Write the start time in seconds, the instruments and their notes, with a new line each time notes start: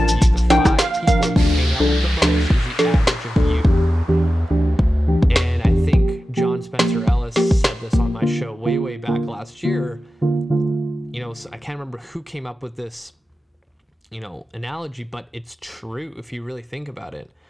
Already playing: sub bass A1, analog synth pad D3 F3 A#3 F4, synth stab F3 D4 A#4
0.08 maracas
0.22 sub bass A#1, kick, closed hi-hat, maracas
0.37 maracas
0.50 synth stab F3 D4 A#4, synth pluck G5, snare, closed hi-hat, high timbale
0.65 sub bass G1, kick, cross-stick, high timbale, maracas
0.79 synth pluck F5, finger snap, snare, closed hi-hat, maracas
0.94 maracas
1.07 synth stab F3 D4 A#4, synth pluck F5, kick, closed hi-hat, maracas
1.23 snare, maracas
1.36 sub bass D2, synth stab F3 D4 A4, kick, downlifter
1.80 sub bass C2, synth stab F3 D4 A4
2.21 sub bass D2, synth stab F3 D4 A4, finger snap, snare
2.50 kick
2.79 synth stab F3 D4 A4, snare
2.94 kick
3.07 finger snap, snare
3.36 sub bass D2, synth stab F3 D4 A4, kick
3.64 sub bass E2, synth stab E3 D4 G4, kick
4.08 sub bass E2, synth stab E3 D4 G4
4.50 sub bass D2, synth stab E3 D4 G4
4.79 sub bass D2, kick
5.07 synth stab E3 D4 G4
5.22 sub bass E2, kick
5.36 finger snap, snare
5.65 sub bass E2, synth stab E3 D4 G4, kick
5.93 synth stab F3 A#3 G4, kick
6.37 synth stab F3 A#3 G4
6.79 synth stab F3 A#3 G4, finger snap, snare
7.07 kick
7.36 synth stab F3 A#3 G4, snare
7.51 kick
7.64 finger snap, snare
7.93 synth stab F3 A#3 G4, kick
8.21 synth stab D3 A#3 F4
8.65 synth stab D3 A#3 F4
9.07 synth stab D3 A#3 F4
9.64 synth stab D3 A#3 F4
10.21 synth stab D3 A#3 F4
10.50 synth stab D3 A3 F4